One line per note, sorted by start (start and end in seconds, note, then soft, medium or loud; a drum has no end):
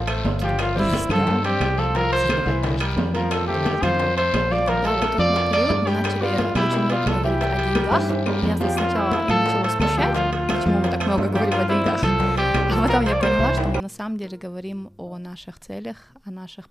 0.00 0.21 A1 medium
0.07 0.35 A3 medium
0.07 0.36 A4 medium
0.07 0.36 C5 medium
0.07 high conga soft
0.07 high timbale loud
0.07 claves medium
0.24 1.04 G1 medium
0.24 high bongo soft
0.24 low bongo medium
0.24 high conga medium
0.24 low timbale medium
0.24 short guiro medium
0.41 0.70 F3 medium
0.41 0.70 F4 medium
0.41 0.59 G4 medium
0.41 0.70 F5 medium
0.41 high bongo soft
0.41 high conga soft
0.41 high timbale medium
0.41 short guiro medium
0.59 0.76 F4 medium
0.59 high bongo medium
0.59 high conga soft
0.59 high timbale medium
0.59 long guiro medium
0.59 claves medium
0.76 1.04 C4 medium
0.76 1.09 E4 medium
0.76 1.04 C5 medium
0.76 1.04 D5 medium
0.76 high bongo soft
0.76 high conga soft
0.93 high bongo medium
0.93 high conga loud
0.93 high timbale medium
0.93 low timbale medium
0.93 short guiro medium
1.09 1.57 G2 medium
1.09 1.38 F3 loud
1.09 1.38 F4 medium
1.09 1.43 A4 loud
1.09 1.38 F5 medium
1.09 high bongo soft
1.09 high conga soft
1.09 low conga medium
1.09 high timbale medium
1.09 short guiro medium
1.09 claves medium
1.27 high bongo medium
1.27 high conga soft
1.27 low conga medium
1.27 long guiro medium
1.44 1.73 C4 medium
1.44 1.80 G4 medium
1.44 1.73 C5 medium
1.44 1.73 D5 medium
1.44 high conga soft
1.44 high timbale medium
1.60 2.40 C2 medium
1.60 high bongo soft
1.60 low bongo medium
1.60 high conga medium
1.60 high timbale medium
1.60 low timbale medium
1.60 short guiro medium
1.60 claves medium
1.78 1.92 F3 medium
1.78 1.93 F4 medium
1.78 1.98 A4 medium
1.78 1.93 F5 medium
1.78 high bongo soft
1.78 high conga soft
1.78 short guiro medium
1.95 2.24 F3 medium
1.95 2.24 F4 medium
1.95 2.12 A#4 loud
1.95 2.24 F5 medium
1.95 high bongo medium
1.95 high conga soft
1.95 high timbale medium
1.95 long guiro medium
2.12 2.60 C5 loud
2.12 high bongo soft
2.12 high conga soft
2.12 high timbale medium
2.29 2.43 A#3 medium
2.29 2.44 A#4 medium
2.29 2.44 C5 medium
2.29 high bongo medium
2.29 high conga medium
2.29 high timbale medium
2.29 low timbale medium
2.29 short guiro medium
2.29 claves medium
2.46 2.94 C2 loud
2.46 2.75 E3 medium
2.46 2.75 E4 medium
2.46 2.75 E5 medium
2.46 high bongo soft
2.46 high conga soft
2.46 short guiro medium
2.63 high bongo medium
2.63 high conga soft
2.63 high timbale medium
2.63 long guiro medium
2.80 3.09 G3 medium
2.80 3.09 G4 medium
2.80 3.09 A#4 medium
2.80 high conga soft
2.80 high timbale loud
2.80 claves medium
2.97 3.77 F2 medium
2.97 high bongo soft
2.97 low bongo medium
2.97 high conga medium
2.97 low timbale medium
2.97 short guiro medium
3.14 3.43 F3 medium
3.14 3.43 F4 medium
3.14 3.33 A#4 medium
3.14 3.43 F5 medium
3.14 high bongo soft
3.14 high conga soft
3.14 high timbale medium
3.14 short guiro medium
3.31 3.47 A4 medium
3.31 high bongo medium
3.31 high conga soft
3.31 high timbale medium
3.31 long guiro medium
3.31 claves medium
3.48 3.77 A3 medium
3.48 3.84 G4 medium
3.48 3.77 A4 medium
3.48 3.77 C5 medium
3.48 high bongo soft
3.48 high conga soft
3.65 high bongo medium
3.65 high conga medium
3.65 high timbale medium
3.65 low timbale medium
3.65 short guiro medium
3.82 4.30 F2 loud
3.82 4.11 F3 medium
3.82 4.11 F4 loud
3.82 4.17 C5 loud
3.82 4.11 F5 loud
3.82 high bongo soft
3.82 high conga soft
3.82 low conga medium
3.82 high timbale medium
3.82 short guiro medium
3.82 claves medium
3.99 high bongo medium
3.99 high conga soft
3.99 long guiro medium
4.16 4.45 A3 medium
4.16 4.45 A4 medium
4.16 4.45 C5 medium
4.16 4.53 C5 medium
4.16 high conga soft
4.16 high timbale medium
4.33 5.13 A#1 medium
4.33 high bongo soft
4.33 low bongo medium
4.33 high conga medium
4.33 high timbale medium
4.33 low timbale medium
4.33 short guiro medium
4.33 claves medium
4.51 4.65 F3 medium
4.51 4.65 F4 medium
4.51 4.70 D5 loud
4.51 4.65 F5 medium
4.51 high bongo soft
4.51 high conga soft
4.51 short guiro medium
4.67 4.96 F3 medium
4.67 4.96 F4 medium
4.67 4.86 A#4 loud
4.67 4.96 F5 medium
4.67 high bongo medium
4.67 high conga soft
4.67 high timbale medium
4.67 long guiro medium
4.85 5.18 A4 loud
4.85 high bongo soft
4.85 high conga soft
4.85 high timbale medium
5.01 5.16 A3 medium
5.01 5.16 A4 medium
5.01 5.16 A#4 medium
5.01 high bongo medium
5.01 high conga loud
5.01 high timbale medium
5.01 low timbale medium
5.01 short guiro medium
5.01 claves medium
5.18 5.66 F2 medium
5.18 5.47 F3 medium
5.18 5.47 F4 loud
5.18 5.51 D5 loud
5.18 5.47 F5 medium
5.18 high bongo soft
5.18 high conga soft
5.18 short guiro medium
5.36 high bongo medium
5.36 high conga soft
5.36 high timbale medium
5.36 long guiro medium
5.53 5.81 A#3 medium
5.53 5.81 A4 medium
5.53 5.81 A#4 medium
5.53 5.89 D5 loud
5.53 high conga soft
5.53 high timbale loud
5.53 claves medium
5.70 6.50 G2 medium
5.70 high bongo soft
5.70 low bongo medium
5.70 high conga medium
5.70 low timbale medium
5.70 short guiro medium
5.87 6.15 G3 medium
5.87 6.23 G4 medium
5.87 6.16 G4 medium
5.87 6.16 G5 medium
5.87 high bongo soft
5.87 high conga soft
5.87 high timbale medium
5.87 short guiro medium
6.04 high bongo medium
6.04 high conga soft
6.04 high timbale medium
6.04 long guiro medium
6.04 claves medium
6.21 6.50 B3 medium
6.21 6.56 F4 medium
6.21 6.50 B4 medium
6.21 6.50 D5 medium
6.21 high bongo soft
6.21 high conga soft
6.38 high bongo medium
6.38 high conga loud
6.38 high timbale medium
6.38 low timbale medium
6.38 short guiro medium
6.55 7.03 B2 loud
6.55 6.84 G3 medium
6.55 6.88 E4 medium
6.55 6.84 G4 loud
6.55 6.84 G5 medium
6.55 high bongo soft
6.55 high conga soft
6.55 low conga medium
6.55 high timbale medium
6.55 short guiro medium
6.55 claves medium
6.72 high bongo medium
6.72 high conga soft
6.72 long guiro medium
6.90 7.18 B3 medium
6.90 7.10 F4 medium
6.90 7.18 B4 medium
6.90 7.18 D5 medium
6.90 high conga soft
6.90 high timbale medium
7.06 7.86 C2 medium
7.06 7.25 A4 medium
7.06 high bongo soft
7.06 low bongo medium
7.06 high conga medium
7.06 high timbale medium
7.06 low timbale medium
7.06 short guiro medium
7.06 claves medium
7.24 7.38 E3 medium
7.24 7.38 E4 medium
7.24 8.40 G4 medium
7.24 7.38 E5 medium
7.24 high bongo soft
7.24 high conga soft
7.24 short guiro medium
7.41 7.69 E3 medium
7.41 7.69 E4 medium
7.41 7.69 E5 medium
7.41 high bongo medium
7.41 high conga soft
7.41 high timbale medium
7.41 long guiro medium
7.58 high bongo soft
7.58 high conga soft
7.58 high timbale medium
7.75 7.89 G3 medium
7.75 7.90 G4 medium
7.75 7.89 A#4 medium
7.75 high bongo medium
7.75 high conga loud
7.75 high timbale medium
7.75 low timbale medium
7.75 short guiro medium
7.75 claves medium
7.91 8.39 G2 loud
7.91 8.20 E3 loud
7.91 8.20 E4 medium
7.91 8.21 E5 medium
7.91 high bongo loud
7.91 high conga soft
7.91 high timbale medium
7.91 short guiro medium
8.09 low bongo medium
8.09 high conga soft
8.09 high timbale medium
8.09 long guiro medium
8.26 8.54 G3 medium
8.26 8.54 G4 medium
8.26 8.55 A#4 medium
8.26 high bongo loud
8.26 high conga soft
8.26 low timbale loud
8.26 claves medium
8.42 9.23 F2 medium
8.42 low bongo medium
8.42 high conga medium
8.42 low timbale medium
8.42 short guiro medium
8.60 8.74 F3 medium
8.60 8.74 F4 medium
8.60 8.79 G4 medium
8.60 8.75 F5 medium
8.60 low bongo medium
8.60 high conga soft
8.60 low timbale medium
8.60 short guiro medium
8.77 8.97 F4 medium
8.77 high bongo medium
8.77 high conga soft
8.77 high timbale loud
8.77 claves medium
8.94 9.22 A3 medium
8.94 9.29 E4 medium
8.94 9.23 A4 medium
8.94 9.23 C5 medium
8.94 high bongo soft
8.94 high conga soft
9.12 high bongo medium
9.12 high conga medium
9.12 high timbale medium
9.12 low timbale medium
9.28 9.76 A2 loud
9.28 9.57 F3 medium
9.28 9.57 F4 loud
9.28 9.61 A4 loud
9.28 9.57 F5 medium
9.28 high bongo soft
9.28 high conga soft
9.28 low conga medium
9.28 high timbale medium
9.28 claves medium
9.46 high bongo medium
9.46 high conga soft
9.63 9.91 A3 medium
9.63 9.91 A4 medium
9.63 9.80 A4 medium
9.63 9.91 C5 medium
9.63 high conga soft
9.63 high timbale medium
9.80 10.60 D2 medium
9.80 10.00 A4 loud
9.80 high bongo soft
9.80 low bongo medium
9.80 high conga medium
9.80 high timbale medium
9.80 low timbale medium
9.80 claves medium
9.97 10.11 F3 medium
9.97 10.11 F4 medium
9.97 10.14 G4 medium
9.97 10.12 F5 medium
9.97 high bongo soft
9.97 high conga soft
10.14 10.43 F3 medium
10.14 10.43 F4 medium
10.14 10.31 F4 medium
10.14 10.43 F5 medium
10.14 high bongo medium
10.14 high conga soft
10.14 high timbale medium
10.32 10.80 F4 medium
10.32 high bongo soft
10.32 high conga soft
10.32 high timbale medium
10.49 10.63 A3 medium
10.49 10.63 A4 medium
10.49 10.63 C5 medium
10.49 high bongo medium
10.49 high conga loud
10.49 high timbale loud
10.49 low timbale medium
10.49 claves medium
10.66 11.13 F2 medium
10.66 10.94 F3 medium
10.66 10.94 F4 medium
10.66 10.94 F5 loud
10.66 high bongo soft
10.66 high conga soft
10.83 high bongo medium
10.83 high conga soft
10.83 high timbale medium
11.00 11.28 A3 medium
11.00 11.28 A4 medium
11.00 11.28 C5 medium
11.00 high conga soft
11.00 high timbale loud
11.00 claves medium
11.17 11.97 G2 medium
11.17 high bongo soft
11.17 low bongo medium
11.17 high conga medium
11.17 low timbale medium
11.35 11.63 F3 medium
11.35 11.63 F4 medium
11.35 11.42 G4 medium
11.35 11.63 F5 medium
11.35 high bongo soft
11.35 high conga soft
11.35 high timbale medium
11.52 11.67 F4 medium
11.52 high bongo medium
11.52 high conga soft
11.52 high timbale loud
11.52 claves medium
11.69 11.97 C4 medium
11.69 12.01 E4 medium
11.69 11.97 C5 medium
11.69 11.97 D5 medium
11.69 high bongo soft
11.69 high conga soft
11.85 high bongo medium
11.85 high conga medium
11.85 high timbale medium
11.85 low timbale medium
12.02 12.50 C2 loud
12.02 12.31 F3 loud
12.02 12.31 F4 medium
12.02 12.35 A4 loud
12.02 12.31 F5 medium
12.02 high bongo soft
12.02 high conga soft
12.02 low conga loud
12.02 high timbale medium
12.02 claves medium
12.20 high bongo medium
12.20 high conga soft
12.20 low conga medium
12.37 12.65 C4 medium
12.37 12.69 G4 medium
12.37 12.65 C5 medium
12.37 12.65 D5 medium
12.37 high conga soft
12.37 high timbale medium
12.54 13.34 C2 medium
12.54 high bongo soft
12.54 low bongo medium
12.54 high conga medium
12.54 high timbale medium
12.54 low timbale medium
12.54 claves medium
12.71 12.85 F3 medium
12.71 12.85 F4 medium
12.71 12.88 A4 medium
12.71 12.86 F5 medium
12.71 high bongo soft
12.71 high conga soft
12.88 13.16 F3 medium
12.88 13.17 F4 medium
12.88 12.97 A#4 loud
12.88 13.17 F5 medium
12.88 high bongo medium
12.88 high conga soft
12.88 high timbale medium
13.06 13.14 C5 medium
13.06 high bongo soft
13.06 high conga soft
13.06 high timbale medium
13.13 13.23 D5 medium
13.21 13.37 A#3 medium
13.21 13.37 A#4 medium
13.21 13.58 C5 loud
13.21 13.37 C5 medium
13.21 high bongo medium
13.21 high conga loud
13.21 high timbale medium
13.21 low timbale medium
13.21 claves medium
13.39 13.80 C2 loud
13.39 13.68 E3 medium
13.39 13.68 E4 medium
13.39 13.68 E5 medium
13.39 high bongo soft
13.39 high conga soft
13.57 high bongo medium
13.57 high conga soft
13.57 high timbale medium
13.74 13.80 G3 medium
13.74 13.80 G4 medium
13.74 13.80 A#4 medium
13.74 high conga soft
13.74 high timbale loud
13.74 claves medium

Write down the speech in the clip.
вот эту близость, да, создавать между двумя разными людьми. Да, вот тот период мы начали очень много говорить о деньгах. Меня сначала начало смущать, почему мы так много говорим о деньгах. А потом я поняла, что мы на самом деле говорим о наших целях, о наших